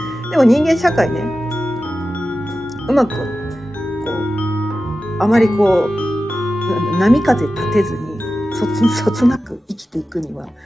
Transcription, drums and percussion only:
0.88 frame drum
1.85 frame drum
2.49 frame drum
2.80 frame drum
3.11 frame drum
3.43 frame drum
4.07 frame drum
4.70 frame drum
5.02 frame drum
5.35 frame drum
5.66 frame drum
6.30 frame drum
6.93 frame drum
7.25 frame drum
7.57 frame drum
7.89 frame drum
8.52 frame drum
9.15 frame drum

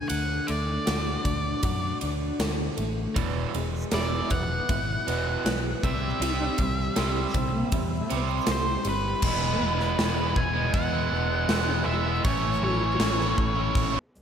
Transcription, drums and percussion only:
0.10 ride
0.48 ride
0.87 snare, ride
1.25 kick, ride
1.63 kick, ride
2.01 ride
2.40 snare, ride
2.77 ride
3.16 kick, ride
3.54 ride
3.91 snare, ride
4.30 kick, ride
4.69 kick, ride
5.08 ride
5.46 snare, ride
5.83 kick, ride
6.22 ride
6.58 kick, ride
6.96 snare, ride
7.34 kick, ride
7.72 kick, ride
8.10 ride
8.47 snare, ride
8.85 ride
9.22 kick, crash
9.80 snare
9.99 snare, crash
10.36 kick
10.74 kick, crash
11.49 snare, crash
12.24 kick, crash
13.00 snare, crash
13.20 snare
13.38 kick
13.75 kick, crash

